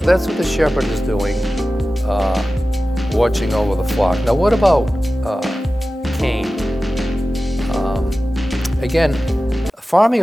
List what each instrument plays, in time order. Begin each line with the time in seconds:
Already playing: ambient pad C4 C5
0.03 tine electric piano A3 D#4 F4, kick, closed hi-hat, shaker
0.25 snare, shaker
0.40 analog synth bass F1, tine electric piano A3 D#4, closed hi-hat, shaker
0.44 tine electric piano G4, snare
0.66 snare, shaker
0.81 snare, closed hi-hat, shaker
1.03 shaker
1.20 open hi-hat, shaker
1.42 snare, shaker
1.57 analog synth bass A#1, tine electric piano A#3 D4 G4, closed hi-hat, shaker
1.80 kick, shaker
1.96 closed hi-hat, shaker
2.19 snare, shaker
2.35 snare, closed hi-hat, shaker
2.57 kick, shaker
2.73 analog synth bass A#1, closed hi-hat, shaker
2.95 snare, shaker
3.12 analog synth bass A1, tine electric piano A3 C4 G4, kick, closed hi-hat, shaker
3.34 snare, shaker
3.50 snare, closed hi-hat, shaker
3.72 shaker
3.88 snare, closed hi-hat, shaker
4.11 snare, shaker
4.27 closed hi-hat, shaker
4.48 snare, shaker
4.66 closed hi-hat, shaker
4.87 kick, shaker
5.03 analog synth bass C2, closed hi-hat, shaker
5.26 shaker
5.42 snare, closed hi-hat, shaker
5.64 kick, shaker
5.81 closed hi-hat, shaker
6.03 analog synth bass D2, snare, shaker
6.19 tine electric piano A3 D#4 F4, kick, closed hi-hat, shaker
6.42 snare, shaker
6.57 analog synth bass F1, tine electric piano A3 D#4, snare, closed hi-hat, shaker
6.62 tine electric piano G4
6.81 snare, shaker
6.96 snare, closed hi-hat, shaker
7.18 shaker
7.35 open hi-hat, shaker
7.57 snare, shaker
7.73 tine electric piano A#3 D4 G4, closed hi-hat, shaker
7.95 kick, shaker
8.12 analog synth bass A#1, closed hi-hat, shaker
8.34 snare, shaker
8.51 analog synth bass A#1, snare, closed hi-hat, shaker
8.72 kick, shaker
8.89 closed hi-hat, shaker
9.11 snare, shaker
9.27 analog synth bass A1, tine electric piano A3 C4 G4, ambient pad C4 C5, kick, closed hi-hat, shaker
9.49 snare, shaker
9.65 tine electric piano A3 C4, closed hi-hat, shaker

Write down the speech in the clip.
that's what the shepherd is doing, uh, watching over the flock. Now, what about uh, Cain? Um, again, farming